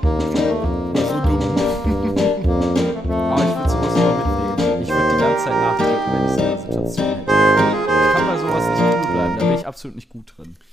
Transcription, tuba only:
\new Staff \with { instrumentName = "Tuba" } { \clef bass \time 2/4 \key bes \major \tempo 4 = 100 ees,4 f,4 | g,4 g,4 | f,4 f,4 | bes,,4 g,8 f,8 |
\key ees \major ees,4 bes,,8 r8 | c,4 bes,,8 r8 | aes,,4 ees,8 r8 | bes,,4 f,8 r8 | }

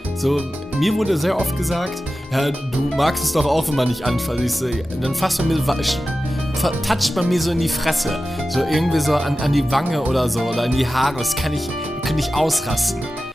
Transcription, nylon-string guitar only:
\new Staff \with { instrumentName = "Nylon-string guitar" } { \time 4/4 \key ees \major \tempo 4 = 90 << { <c' ees' aes'>8 r16 <c' ees' aes'>8 <c' ees' aes'>8. <c' ees' aes'>8 r16 <c' ees' aes'>8. <c' ees' aes'>16 r16 | <c' f' a'>16 r16 <c' f' a'>8 r16 <c' f' a'>8. <f ces' ees'>16 r16 <f ces' ees'>8 r16 <f ces' ees'>8. | <ees bes d'>8 <ees bes d'>8 r16 <ees bes d'>8 <ees bes d'>16 <ees bes d'>16 r16 <ees bes d'>8 r16 <ees bes d'>8. | <c' ees' aes'>8 <c' ees' aes'>8 r16 <c' ees' aes'>8. <aes d' f'>8 <aes d' f'>8. <aes d' f'>8. |
<g d' f'>16 r16 <g d' f'>8. <g d' f'>8 <g d' f'>16 <g d' f'>8 <g d' f'>8 r16 <g d' f'>8. | } \\ { f4 c4 f4 c4 | d4 a,4 des4 aes,4 | c4 g,4 c4 g,4 | f4 c4 bes,4 f4 |
ees4 bes,4 ees4 bes,4 | } >> }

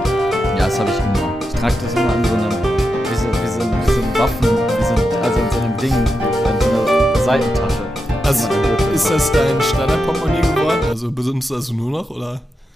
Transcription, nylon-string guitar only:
\new Staff \with { instrumentName = "Nylon-string guitar" } { \time 4/4 \key bes \major \tempo 4 = 110 << { <g d' f'>8 <g d' f'>8 r16 <g d' f'>8 <ees bes>4 <ees bes d'>8 <ees bes d'>8. | <ees a c'>16 r16 <ees a c'>8. <ees a c'>8 <ees a c'>16 <ees a c'>8 r16 <ees a c'>8 <ees a c'>8. | <f a d'>8 <f a d'>8 r16 <f a d'>8 <g d' f'>4 <g d' f'>8 <g d' f'>8. | <bes d' g'>8 <bes d' g'>8. <bes d' g'>8 <a c' f'>4 <a c' f'>8 <a c' f'>8. |
<g d' f'>16 r16 <g d' f'>8. <g d' f'>8 <c' ees' a'>4 <c' ees' a'>8 <c' ees' a'>8. | } \\ { b,4 b,4 c4 g,4 | f,4 c4 f,4 c4 | bes,4 f,4 bes,4 bes,4 | ees4 bes,4 d4 d4 |
ees4 bes,4 f4 c4 | } >> }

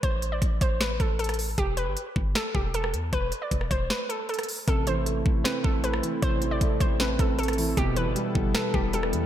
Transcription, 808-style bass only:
\new Staff \with { instrumentName = "808-style bass" } { \clef bass \time 4/4 \key a \minor \tempo 4 = 155 a,,4 a,,8 a,,4 a,,4. | e,,8. g,,16 r8 g,,8 r8 e,,4 e,8 | e,,8 r8 e,,8 e,,8 r2 | a,,4. a,,8 r8 a,,4 r8 |
a,,4 a,,8 a,,4 a,,4. | e,,8. g,,16 r8 g,,8 r8 e,,4 e,8 | }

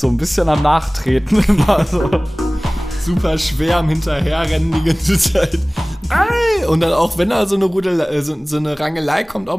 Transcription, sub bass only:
\new Staff \with { instrumentName = "Sub bass" } { \clef bass \time 4/4 \key gis \minor \tempo 4 = 115 r8 gis,,8 r8 fis,,8 r8 gis,,8 r8 gis,,8 | r8 gis,,8 r8 fis,,8 r8 gis,,8 r8 gis,,8 | r8 cis,8 r8 b,,8 r8 cis,8 r8 cis,8 | r8 cis,8 r8 b,,8 r8 cis,8 r8 cis,8 | }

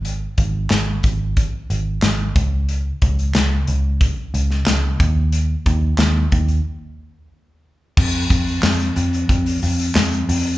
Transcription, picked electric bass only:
\new Staff \with { instrumentName = "Picked electric bass" } { \clef bass \time 4/4 \key f \minor \tempo 4 = 91 aes,,8 aes,,8 aes,,8 aes,,8. r16 aes,,8 aes,,8 des,8~ | des,8 des,8 des,8 des,8. r16 des,8 des,8 ees,8~ | ees,8 ees,8 ees,8 ees,8 r2 | f,8 f,8 f,8 f,8 f,8 f,8 f,8 f,8 | }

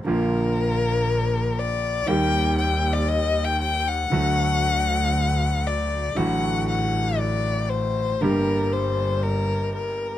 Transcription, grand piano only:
\new Staff \with { instrumentName = "Grand piano" } { \clef bass \time 4/4 \key d \phrygian \tempo 4 = 118 <bes,, bes, d f bes f'>1 | <ees, ees g bes g'>1 | <d, d fis a fis'>1 | <a,, a, d fis a fis'>1 |
<g,, g, d g bes g'>1 | }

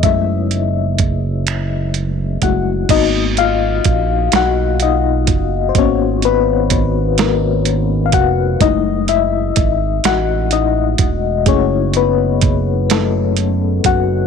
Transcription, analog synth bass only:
\new Staff \with { instrumentName = "Analog synth bass" } { \clef bass \time 6/8 \key aes \mixolydian \tempo 4. = 42 ges,,2~ ges,,8 ges,,8 | aes,,4 bes,,8 ces,4 ges,,8 | aes,,2~ aes,,8 f,,8 | ges,,4 aes,,8 a,,4 fes,,8 |
ges,,2~ ges,,8 ges,,8 | }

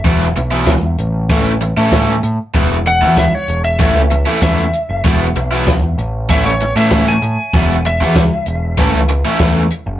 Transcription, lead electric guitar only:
\new Staff \with { instrumentName = "Lead electric guitar" } { \time 4/4 \key a \lydian \tempo 4 = 96 r1 | r8 fis''8 e''16 cis''8 e''4~ e''16 e''4 | r2 e''16 cis''8 e''8 gis''8.~ | gis''8 e''2 r4. | }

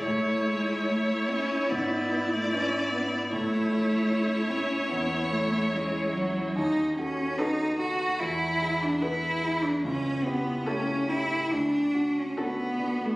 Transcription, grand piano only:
\new Staff \with { instrumentName = "Grand piano" } { \time 4/4 \key a \major \tempo 4 = 73 a,8 <e' cis''>8 <a e' cis''>8 <e' cis''>8 gis,8 <e' b'>8 <d' e' b'>8 <e' b'>8 | a,8 <e' cis''>8 <cis' e' cis''>8 <e' cis''>8 e,8 <e' cis''>8 <cis' e' cis''>8 <e' cis''>8 | dis,8 <fis' a'>8 <b fis' a'>8 <fis' a'>8 e,8 <e' gis'>8 <b e' gis'>8 <e' gis'>8 | cis,8 <e' g'>8 <a e' g'>8 <e' g'>8 d,8 <d' fis'>8 <a d' fis'>8 <d' fis'>8 | }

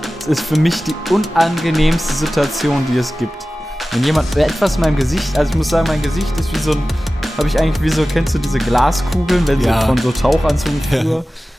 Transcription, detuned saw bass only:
\new Staff \with { instrumentName = "Detuned saw bass" } { \clef bass \time 4/4 \key f \phrygian \tempo 4 = 175 ges,,8 ees,,4 ees,,4. f,,4 | f,,4 r8 ees,,4. ges,,4 | r1 | f,,4 r8 ees,,4. r4 |
r4. ees,,4. r4 | f,,4 r8 ees,,4. r4 | r4. f,,4 r8 ees,,4 | f,,4 r8 ees,,4. r4 | }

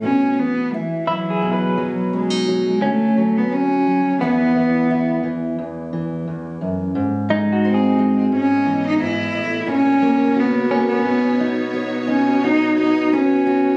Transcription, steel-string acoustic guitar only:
\new Staff \with { instrumentName = "Steel-string acoustic guitar" } { \clef bass \time 4/4 \key e \major \tempo 4 = 87 << { r4 e'4 r4 cis'16 dis'8. | r4 fis'4 <e b e' gis'>4 e'4 | r2. bis'4 | r2. fis'4 |
r4 b'4 fis'8 b'8 b'8 fis'8 | } \\ { b,8 e4 e8 b,8 fis4 fis8 | d8 fis4 fis8 e,8 e4 e8 | e,8 e8 e,8 fis,8 gis,8 gis4 gis8 | gis,8 e8 gis,8 a,8 ais,8 ais4 ais8 |
b,8 dis'4 dis'2~ dis'8 | } >> }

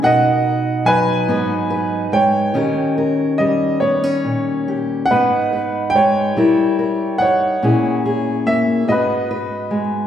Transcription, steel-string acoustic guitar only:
\new Staff \with { instrumentName = "Steel-string acoustic guitar" } { \time 6/8 \key gis \minor \tempo 4. = 48 << { <dis' fis' ais'>4. <b dis' b'>8 b'4 | <cis' g' ais'>8 ais'4 b16 cis'8. g'8 | <b dis' b'>8 b'4 <e' ais'>8 ais'4 | <cis' e' gis'>8 gis'4 <b fis' b'>8 b'4 | } \\ { b,4 fis8 gis,4 gis8 | dis4 g4 ais,4 | gis,4 gis8 g4 dis'8 | ais,4 ais8 gis,4 gis8 | } >> }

